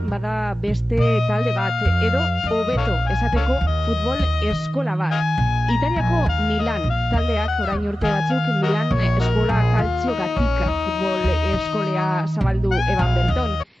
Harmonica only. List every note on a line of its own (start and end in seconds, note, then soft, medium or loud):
1.01 1.61 D#5 loud
1.59 2.50 F5 medium
2.48 2.74 D#5 medium
2.78 2.84 A4 medium
2.78 2.84 C#5 medium
2.78 3.09 F5 medium
3.08 3.34 G#5 medium
3.36 3.43 A4 medium
3.36 3.43 C#5 medium
3.36 3.62 F5 medium
3.67 4.78 D#5 loud
5.11 5.18 D#5 medium
5.11 5.18 F5 medium
5.11 5.72 G#5 loud
5.71 6.02 A#5 medium
6.00 6.26 G#5 medium
6.29 6.62 F5 medium
6.61 6.86 D#5 medium
6.90 7.20 F5 medium
7.19 7.44 D#5 medium
7.48 7.74 F#5 loud
8.04 8.13 D#5 medium
8.04 8.10 F5 medium
8.04 8.33 G#5 loud
8.32 8.60 F5 medium
8.63 8.72 F#4 medium
8.63 8.71 A#4 medium
8.63 8.95 D#5 medium
8.93 9.20 C#5 medium
9.20 9.29 D#4 medium
9.20 9.28 F#4 medium
9.20 9.52 A#4 medium
9.50 9.82 G#4 medium
9.81 10.11 F4 medium
10.09 10.40 D#4 medium
10.39 10.70 C#4 loud
10.69 12.39 D#4 loud
12.72 13.04 G#5 loud
13.03 13.33 F5 loud
13.31 13.63 D#5 medium